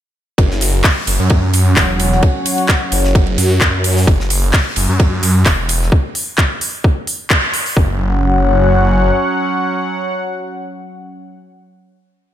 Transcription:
0.38 detuned saw bass F#1, analog synth pad F#3 C#4 C#5 F#5, kick, ride
0.51 snare
0.61 open hi-hat, ride
0.84 kick, snare, clap, open hi-hat
1.07 detuned saw bass F#1, open hi-hat, ride
1.20 detuned saw bass F#2
1.30 kick, ride
1.53 detuned saw bass F#2, open hi-hat, ride
1.76 detuned saw bass E1, kick, snare, clap, open hi-hat, ride
2.00 open hi-hat, ride
2.12 snare
2.23 kick, ride
2.46 open hi-hat, ride
2.58 ride
2.69 kick, snare, clap, ride
2.92 detuned saw bass F#1, open hi-hat, ride
3.04 snare
3.15 kick, ride
3.27 ride
3.38 detuned saw bass F#2, open hi-hat, ride
3.61 detuned saw bass F#2, kick, snare, clap, ride
3.84 open hi-hat, ride
3.97 snare, open hi-hat
4.07 detuned saw bass F#1, kick, ride
4.20 snare
4.30 open hi-hat, ride
4.53 kick, snare, clap, open hi-hat
4.76 detuned saw bass F#1, open hi-hat, ride
4.89 detuned saw bass F#2
5.00 kick, ride
5.23 detuned saw bass F#2, open hi-hat, ride
5.46 detuned saw bass E1, kick, snare, clap, open hi-hat, ride
5.69 open hi-hat, ride
5.83 snare
5.92 kick
6.15 open hi-hat
6.38 kick, clap
6.61 open hi-hat
6.84 kick
7.07 open hi-hat
7.30 kick, clap
7.54 open hi-hat
7.66 open hi-hat
7.77 detuned saw bass F#1, analog synth pad F#3 C#4 C#5 F#5, kick

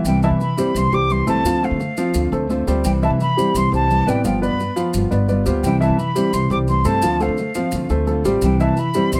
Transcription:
0.04 upright bass C2, nylon-string guitar C3 E3 G3 C4, flute G5, maracas
0.08 nylon-string guitar E4
0.23 grand piano E3 E4 E5, flute A5, maracas
0.30 upright bass C3
0.40 flute B5, muted nylon-string guitar stroke, maracas
0.57 nylon-string guitar E3 G3 C4 E4, grand piano G3 G4 C5, maracas
0.74 upright bass C2, nylon-string guitar E3 G3 C4 E4, flute C6, maracas
0.92 upright bass C2, grand piano G3 G4 C5, flute D6, maracas
1.10 nylon-string guitar E3 G3 C4 E4, flute C6, maracas
1.27 upright bass C#2, nylon-string guitar E3 G3 C4 E4, grand piano A3 A4 C5, flute A5, maracas
1.44 upright bass D2, nylon-string guitar D3 A3 C4 F4, grand piano F3 F4 F5, maracas
1.63 grand piano A3 A4 C5, flute F5, maracas
1.71 upright bass D3
1.80 muted nylon-string guitar stroke, maracas
1.97 grand piano F3 F4 F5, nylon-string guitar A3 C4 F4, maracas
2.13 upright bass D2, nylon-string guitar D3 A3 C4 F4, maracas
2.32 upright bass D2, grand piano A3 A4 C5, maracas
2.49 nylon-string guitar D3 A3 C4 F4, grand piano A3 A4 C5, maracas
2.67 upright bass D2, grand piano G3 G4 C5, nylon-string guitar A3 C4 F4, maracas
2.84 upright bass C2, nylon-string guitar C3 E3 G3 C4 E4, flute G5, maracas
3.02 grand piano E3 E4 E5, flute A5, maracas
3.10 upright bass C3
3.20 flute B5, muted nylon-string guitar stroke, maracas
3.37 nylon-string guitar E3 G3 C4 E4, grand piano G3 G4 C5, maracas
3.54 upright bass C2, nylon-string guitar E3 G3 C4 E4, flute C6, maracas
3.72 upright bass C2, grand piano G3 G4 C5, flute A5, maracas
3.90 nylon-string guitar E3 G3 C4 E4, maracas
4.07 upright bass A1, nylon-string guitar E3 G3 C4 E4, grand piano B3 B4 D5, flute G5, maracas
4.24 upright bass G1, grand piano F3 F4 F5, nylon-string guitar G3 B3 F4, flute G5, maracas
4.42 grand piano B3 B4 D5, flute B5, maracas
4.51 upright bass G2
4.60 muted nylon-string guitar stroke, maracas
4.76 grand piano F3 F4 F5, nylon-string guitar B3 F4, maracas
4.94 upright bass G1, nylon-string guitar G3 B3, maracas
4.98 nylon-string guitar F4
5.11 upright bass G1, grand piano B3 B4 D5, maracas
5.28 nylon-string guitar G3 B3 F4, grand piano B3 B4 D5, maracas
5.46 upright bass D2, grand piano G3 G4 C5, nylon-string guitar B3 F4, maracas
5.63 upright bass C2, nylon-string guitar C3 E3 G3 C4 E4, flute G5, maracas
5.80 grand piano E3 E4 E5, flute A5, maracas
5.89 upright bass C3
5.98 flute B5, muted nylon-string guitar stroke, maracas
6.15 nylon-string guitar E3 G3 C4 E4, grand piano G3 G4 C5, maracas
6.33 upright bass C2, nylon-string guitar E3 G3 E4, flute C6, maracas
6.50 upright bass C2, grand piano G3 G4 C5, flute D6, maracas
6.68 nylon-string guitar E3 G3 C4 E4, flute C6, maracas
6.84 upright bass G2, nylon-string guitar E3 G3 C4 E4, grand piano A3 A4 C5, flute A5, maracas
7.02 upright bass D2, nylon-string guitar D3 A3 C4 F4, grand piano F3 F4 F5, maracas
7.20 grand piano A3 A4 C5, flute F5, maracas
7.28 upright bass D3
7.37 muted nylon-string guitar stroke, maracas
7.55 grand piano F3 F4 F5, nylon-string guitar A3 C4 F4, maracas
7.72 upright bass D2, nylon-string guitar D3 A3 C4 F4, maracas
7.89 upright bass D2, grand piano A3 A4 C5, maracas
8.07 nylon-string guitar D3 A3 C4 F4, grand piano A3 A4 C5, maracas
8.24 upright bass A1, grand piano G3 G4 C5, nylon-string guitar A3 C4 F4, maracas
8.42 upright bass C2, nylon-string guitar C3 E3 G3 C4 E4, flute G5, maracas
8.60 grand piano E3 E4 E5, flute A5, maracas
8.69 upright bass C3
8.77 flute B5, muted nylon-string guitar stroke, maracas
8.94 nylon-string guitar E3 G3 C4 E4, grand piano G3 G4 C5, maracas
9.12 upright bass C2, nylon-string guitar E3 G3 C4 E4, flute C6, maracas

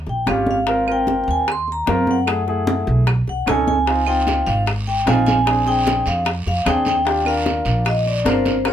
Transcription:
0.07 upright bass A#1, vibraphone G5, high bongo, high conga
0.27 upright bass G#1, grand piano C#4 F4 G4, vibraphone F5, high bongo, low bongo, high conga, claves
0.46 high conga
0.51 vibraphone F5
0.67 grand piano C4 F4 A#4, high bongo, high conga
0.86 grand piano C4 F4 A#4, high conga, claves
0.92 vibraphone G5
1.07 high bongo, high conga
1.24 upright bass D#2, vibraphone G5, high conga
1.31 vibraphone G#5
1.47 high bongo, high conga, claves
1.52 vibraphone C6
1.68 high conga
1.72 vibraphone A#5
1.86 upright bass F#2, grand piano C4 F4 A#4, high bongo, low bongo, high conga
2.07 vibraphone F#5, high conga
2.26 grand piano A3 E4 G#4, high bongo, high conga, claves
2.47 grand piano A3 E4 G#4, high bongo, high conga
2.67 high bongo, high conga
2.87 upright bass B1, high bongo, high conga
3.07 high bongo, high conga, claves
3.28 upright bass B1, vibraphone F#5, high bongo, high conga
3.46 upright bass C#2, grand piano C#4 D#4 A4, vibraphone G#5, high bongo, low bongo, high conga, claves
3.67 vibraphone G#5, high conga
3.86 grand piano C4 D#4 F4, high bongo, high conga, long guiro
4.06 grand piano C4 D#4 F4, vibraphone G5, high conga, claves
4.27 high bongo, high conga, short guiro
4.46 upright bass G#1, vibraphone F5, high conga, short guiro
4.66 high bongo, high conga, long guiro, claves
4.87 vibraphone G5, high conga
5.05 upright bass A#1, grand piano C4 D#4 F4, vibraphone G#5, high bongo, low bongo, high conga, short guiro
5.26 vibraphone G#5, high conga, short guiro
5.45 grand piano C4 D4 G#4, high bongo, high conga, long guiro, claves
5.65 grand piano C4 D4 G#4, vibraphone G5, high bongo, high conga
5.86 high bongo, high conga, short guiro
6.06 upright bass F2, vibraphone F5, high bongo, high conga, short guiro
6.25 high bongo, high conga, long guiro, claves
6.46 upright bass F2, vibraphone F5, high bongo, high conga
6.65 upright bass D#2, grand piano C4 D4 G#4, vibraphone G5, high bongo, low bongo, high conga, short guiro, claves
6.85 vibraphone G5, high conga, short guiro
7.05 grand piano D4 F4 G4, high bongo, high conga, long guiro
7.24 grand piano D4 F4 A#4, vibraphone F5, high conga, claves
7.45 high bongo, high conga, short guiro
7.65 upright bass A#1, high conga, short guiro
7.85 vibraphone D#5, high bongo, high conga, long guiro, claves
8.06 vibraphone D5, high conga
8.24 upright bass G1, grand piano D4 F4 A#4, vibraphone C5, high bongo, low bongo, high conga, short guiro
8.46 high conga, short guiro
8.64 grand piano C#4 F4 A#4, vibraphone C#5, high bongo, high conga, long guiro, claves

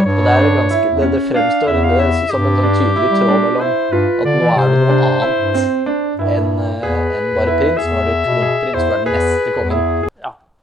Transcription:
0.06 bass clarinet G2, clarinet C#5
0.39 grand piano D4
0.71 grand piano E4
0.87 bass clarinet E2
1.02 grand piano C#4
1.34 grand piano D4, clarinet F5
1.66 bass clarinet E2, grand piano E4, clarinet E5
1.84 clarinet F5
1.99 clarinet E5
2.31 bass clarinet G2, clarinet G4
2.63 grand piano D4
2.96 grand piano E4
3.11 bass clarinet G3
3.29 grand piano D4
3.61 grand piano E4, clarinet C5
3.92 bass clarinet G2, grand piano F4, clarinet B4
4.24 bass clarinet D3, clarinet D5
4.40 bass clarinet E3
4.56 bass clarinet C3, clarinet C5
4.90 grand piano D4
5.22 grand piano E4
5.37 bass clarinet G2
5.54 grand piano C4
5.86 grand piano D4
6.17 bass clarinet G2, grand piano E4
6.81 bass clarinet E2, grand piano G#4, clarinet B4
7.29 bass clarinet E2
7.47 grand piano E4
7.77 bass clarinet E2, grand piano G#4, clarinet E5
8.26 bass clarinet B2
8.42 grand piano G#4
8.74 bass clarinet E2, grand piano E4, clarinet C5
9.06 bass clarinet E2, grand piano G#4, clarinet B4
9.55 bass clarinet E2
9.70 grand piano E4, clarinet G#4
10.03 bass clarinet E2, grand piano G#4

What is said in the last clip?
etterpå. Det, ganske, det, det, fremstår eh, som en sånn tydelig tråd mellom at nå er du noe annet ja. enn eh, en bare prins. Nå er du kronprins. Du er den neste kongen. Ja.